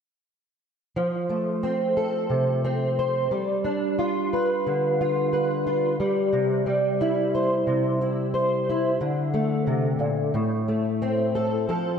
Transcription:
0, 0, Header, 1, 2, 480
1, 0, Start_track
1, 0, Key_signature, -1, "major"
1, 0, Tempo, 671141
1, 683, Time_signature, 4, 2, 24, 8
1, 8571, End_track
2, 0, Start_track
2, 0, Title_t, "Steel-string acoustic guitar"
2, 0, Program_c, 0, 25
2, 688, Note_on_c, 0, 53, 50
2, 925, Note_on_c, 0, 57, 46
2, 1167, Note_on_c, 0, 60, 35
2, 1408, Note_on_c, 0, 69, 38
2, 1642, Note_on_c, 0, 48, 46
2, 1884, Note_off_c, 0, 60, 0
2, 1891, Note_on_c, 0, 60, 41
2, 2124, Note_off_c, 0, 69, 0
2, 2138, Note_on_c, 0, 72, 47
2, 2332, Note_off_c, 0, 48, 0
2, 2333, Note_off_c, 0, 57, 0
2, 2334, Note_off_c, 0, 53, 0
2, 2340, Note_off_c, 0, 72, 0
2, 2365, Note_off_c, 0, 60, 0
2, 2368, Note_on_c, 0, 55, 48
2, 2606, Note_on_c, 0, 62, 49
2, 2851, Note_on_c, 0, 65, 48
2, 3098, Note_on_c, 0, 71, 39
2, 3336, Note_on_c, 0, 50, 43
2, 3565, Note_off_c, 0, 65, 0
2, 3582, Note_on_c, 0, 65, 42
2, 3802, Note_off_c, 0, 71, 0
2, 3811, Note_on_c, 0, 71, 43
2, 4044, Note_off_c, 0, 65, 0
2, 4052, Note_on_c, 0, 65, 44
2, 4253, Note_off_c, 0, 62, 0
2, 4256, Note_off_c, 0, 71, 0
2, 4257, Note_off_c, 0, 65, 0
2, 4282, Note_off_c, 0, 55, 0
2, 4287, Note_off_c, 0, 50, 0
2, 4290, Note_on_c, 0, 55, 52
2, 4524, Note_on_c, 0, 48, 59
2, 4756, Note_off_c, 0, 55, 0
2, 4764, Note_on_c, 0, 55, 52
2, 5013, Note_on_c, 0, 64, 46
2, 5254, Note_on_c, 0, 72, 41
2, 5475, Note_off_c, 0, 48, 0
2, 5484, Note_on_c, 0, 48, 45
2, 5722, Note_off_c, 0, 64, 0
2, 5730, Note_on_c, 0, 64, 40
2, 5956, Note_off_c, 0, 72, 0
2, 5964, Note_on_c, 0, 72, 45
2, 6204, Note_off_c, 0, 64, 0
2, 6218, Note_on_c, 0, 64, 40
2, 6413, Note_off_c, 0, 48, 0
2, 6413, Note_off_c, 0, 72, 0
2, 6420, Note_off_c, 0, 64, 0
2, 6441, Note_off_c, 0, 55, 0
2, 6441, Note_on_c, 0, 50, 55
2, 6678, Note_on_c, 0, 57, 55
2, 6914, Note_on_c, 0, 48, 47
2, 7141, Note_off_c, 0, 48, 0
2, 7144, Note_on_c, 0, 46, 46
2, 7370, Note_off_c, 0, 57, 0
2, 7392, Note_off_c, 0, 46, 0
2, 7395, Note_on_c, 0, 45, 59
2, 7400, Note_off_c, 0, 50, 0
2, 7639, Note_on_c, 0, 57, 46
2, 7881, Note_on_c, 0, 60, 47
2, 8118, Note_on_c, 0, 69, 49
2, 8331, Note_off_c, 0, 57, 0
2, 8350, Note_off_c, 0, 69, 0
2, 8358, Note_off_c, 0, 45, 0
2, 8358, Note_on_c, 0, 53, 51
2, 8360, Note_on_c, 0, 69, 47
2, 8571, Note_off_c, 0, 53, 0
2, 8571, Note_off_c, 0, 60, 0
2, 8571, Note_off_c, 0, 69, 0
2, 8571, End_track
0, 0, End_of_file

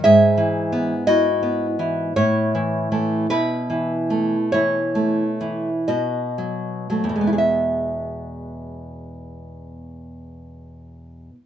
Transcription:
0, 0, Header, 1, 2, 480
1, 0, Start_track
1, 0, Key_signature, 4, "major"
1, 0, Tempo, 1032702
1, 20, Time_signature, 3, 2, 24, 8
1, 500, Tempo, 1092896
1, 980, Tempo, 1125704
1, 1460, Tempo, 1221996
1, 1940, Tempo, 1357466
1, 2420, Tempo, 1511335
1, 2900, Tempo, 1379310
1, 4317, End_track
2, 0, Start_track
2, 0, Title_t, "Nylon-string guitar"
2, 0, Program_c, 0, 24
2, 18, Note_on_c, 0, 76, 82
2, 21, Note_on_c, 0, 68, 66
2, 24, Note_on_c, 0, 44, 58
2, 174, Note_on_c, 0, 52, 43
2, 336, Note_on_c, 0, 59, 49
2, 433, Note_off_c, 0, 52, 0
2, 481, Note_off_c, 0, 76, 0
2, 482, Note_off_c, 0, 68, 0
2, 497, Note_on_c, 0, 75, 75
2, 499, Note_on_c, 0, 64, 45
2, 504, Note_on_c, 0, 66, 50
2, 595, Note_off_c, 0, 59, 0
2, 654, Note_on_c, 0, 59, 43
2, 754, Note_off_c, 0, 64, 0
2, 814, Note_on_c, 0, 52, 41
2, 913, Note_off_c, 0, 59, 0
2, 961, Note_off_c, 0, 75, 0
2, 964, Note_off_c, 0, 44, 0
2, 964, Note_off_c, 0, 66, 0
2, 976, Note_off_c, 0, 52, 0
2, 977, Note_on_c, 0, 45, 55
2, 977, Note_on_c, 0, 73, 73
2, 978, Note_on_c, 0, 64, 49
2, 1142, Note_on_c, 0, 52, 44
2, 1294, Note_off_c, 0, 52, 0
2, 1299, Note_on_c, 0, 52, 39
2, 1300, Note_on_c, 0, 57, 48
2, 1441, Note_off_c, 0, 73, 0
2, 1442, Note_off_c, 0, 64, 0
2, 1444, Note_off_c, 0, 45, 0
2, 1444, Note_off_c, 0, 57, 0
2, 1445, Note_off_c, 0, 52, 0
2, 1462, Note_on_c, 0, 71, 74
2, 1465, Note_on_c, 0, 47, 55
2, 1467, Note_on_c, 0, 64, 57
2, 1618, Note_on_c, 0, 52, 40
2, 1777, Note_on_c, 0, 57, 41
2, 1875, Note_off_c, 0, 52, 0
2, 1925, Note_off_c, 0, 71, 0
2, 1927, Note_off_c, 0, 64, 0
2, 1942, Note_on_c, 0, 73, 73
2, 1944, Note_on_c, 0, 52, 37
2, 1949, Note_on_c, 0, 64, 57
2, 2032, Note_off_c, 0, 57, 0
2, 2094, Note_on_c, 0, 57, 36
2, 2190, Note_off_c, 0, 52, 0
2, 2255, Note_on_c, 0, 52, 40
2, 2352, Note_off_c, 0, 57, 0
2, 2407, Note_off_c, 0, 73, 0
2, 2408, Note_off_c, 0, 47, 0
2, 2410, Note_off_c, 0, 64, 0
2, 2420, Note_off_c, 0, 52, 0
2, 2421, Note_on_c, 0, 75, 57
2, 2423, Note_on_c, 0, 47, 49
2, 2424, Note_on_c, 0, 66, 41
2, 2581, Note_on_c, 0, 54, 34
2, 2741, Note_off_c, 0, 54, 0
2, 2745, Note_on_c, 0, 54, 33
2, 2746, Note_on_c, 0, 57, 35
2, 2788, Note_off_c, 0, 47, 0
2, 2790, Note_on_c, 0, 40, 40
2, 2806, Note_off_c, 0, 54, 0
2, 2807, Note_on_c, 0, 47, 35
2, 2827, Note_on_c, 0, 56, 34
2, 2843, Note_off_c, 0, 66, 0
2, 2844, Note_on_c, 0, 59, 35
2, 2863, Note_off_c, 0, 75, 0
2, 2864, Note_on_c, 0, 64, 34
2, 2881, Note_off_c, 0, 64, 0
2, 2882, Note_on_c, 0, 68, 32
2, 2888, Note_off_c, 0, 57, 0
2, 2898, Note_off_c, 0, 68, 0
2, 2899, Note_on_c, 0, 76, 42
2, 4260, Note_off_c, 0, 40, 0
2, 4279, Note_off_c, 0, 47, 0
2, 4302, Note_off_c, 0, 56, 0
2, 4317, Note_off_c, 0, 59, 0
2, 4317, Note_off_c, 0, 76, 0
2, 4317, End_track
0, 0, End_of_file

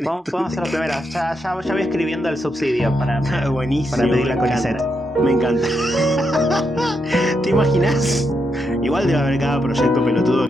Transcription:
0, 0, Header, 1, 2, 480
1, 0, Start_track
1, 0, Key_signature, -6, "minor"
1, 0, Tempo, 789474
1, 274, Time_signature, 6, 3, 24, 8
1, 1236, Tempo, 762389
1, 2196, Tempo, 803213
1, 3636, Tempo, 765306
1, 6459, End_track
2, 0, Start_track
2, 0, Title_t, "Grand piano"
2, 0, Program_c, 0, 0
2, 280, Note_on_c, 0, 39, 29
2, 373, Control_c, 0, 64, 127
2, 999, Note_on_c, 0, 58, 25
2, 1000, Note_on_c, 0, 63, 24
2, 1007, Note_on_c, 0, 66, 28
2, 1692, Note_off_c, 0, 39, 0
2, 1694, Note_off_c, 0, 58, 0
2, 1694, Note_off_c, 0, 63, 0
2, 1698, Note_off_c, 0, 66, 0
2, 1714, Note_on_c, 0, 37, 40
2, 1722, Control_c, 0, 64, 0
2, 1827, Control_c, 0, 64, 127
2, 2439, Note_on_c, 0, 58, 33
2, 2440, Note_on_c, 0, 61, 31
2, 2444, Note_on_c, 0, 66, 39
2, 2680, Note_on_c, 0, 78, 50
2, 2906, Note_off_c, 0, 78, 0
2, 2928, Note_on_c, 0, 75, 46
2, 3139, Note_off_c, 0, 37, 0
2, 3142, Note_off_c, 0, 58, 0
2, 3143, Note_off_c, 0, 61, 0
2, 3145, Note_off_c, 0, 66, 0
2, 3149, Note_off_c, 0, 75, 0
2, 3149, Note_on_c, 0, 70, 56
2, 3163, Note_on_c, 0, 66, 39
2, 3165, Note_on_c, 0, 39, 42
2, 3172, Control_c, 0, 64, 0
2, 3277, Control_c, 0, 64, 127
2, 3400, Note_on_c, 0, 46, 31
2, 3616, Note_on_c, 0, 73, 56
2, 3640, Note_on_c, 0, 51, 34
2, 3643, Note_off_c, 0, 70, 0
2, 3855, Note_off_c, 0, 66, 0
2, 3869, Note_on_c, 0, 75, 65
2, 3874, Note_off_c, 0, 46, 0
2, 3877, Note_off_c, 0, 73, 0
2, 3883, Note_on_c, 0, 46, 38
2, 4121, Note_off_c, 0, 51, 0
2, 4131, Note_on_c, 0, 51, 36
2, 4363, Note_on_c, 0, 71, 58
2, 4370, Note_on_c, 0, 54, 36
2, 4375, Note_off_c, 0, 75, 0
2, 4585, Note_off_c, 0, 39, 0
2, 4589, Note_off_c, 0, 46, 0
2, 4599, Note_off_c, 0, 51, 0
2, 4604, Note_off_c, 0, 54, 0
2, 4609, Note_on_c, 0, 37, 46
2, 4609, Note_on_c, 0, 70, 54
2, 4615, Note_off_c, 0, 71, 0
2, 4615, Note_on_c, 0, 61, 41
2, 4617, Control_c, 0, 64, 0
2, 4739, Control_c, 0, 64, 127
2, 4853, Note_on_c, 0, 46, 34
2, 5094, Note_on_c, 0, 49, 36
2, 5322, Note_off_c, 0, 46, 0
2, 5332, Note_on_c, 0, 46, 40
2, 5535, Note_off_c, 0, 70, 0
2, 5537, Note_off_c, 0, 61, 0
2, 5555, Note_off_c, 0, 49, 0
2, 5565, Note_on_c, 0, 49, 41
2, 5798, Note_on_c, 0, 58, 42
2, 6010, Note_off_c, 0, 37, 0
2, 6017, Note_off_c, 0, 46, 0
2, 6023, Note_off_c, 0, 49, 0
2, 6026, Note_on_c, 0, 47, 51
2, 6027, Note_on_c, 0, 71, 69
2, 6029, Note_off_c, 0, 58, 0
2, 6042, Note_on_c, 0, 63, 53
2, 6044, Control_c, 0, 64, 0
2, 6152, Control_c, 0, 64, 127
2, 6274, Note_on_c, 0, 54, 37
2, 6459, Note_off_c, 0, 47, 0
2, 6459, Note_off_c, 0, 54, 0
2, 6459, Note_off_c, 0, 63, 0
2, 6459, Note_off_c, 0, 71, 0
2, 6459, End_track
0, 0, End_of_file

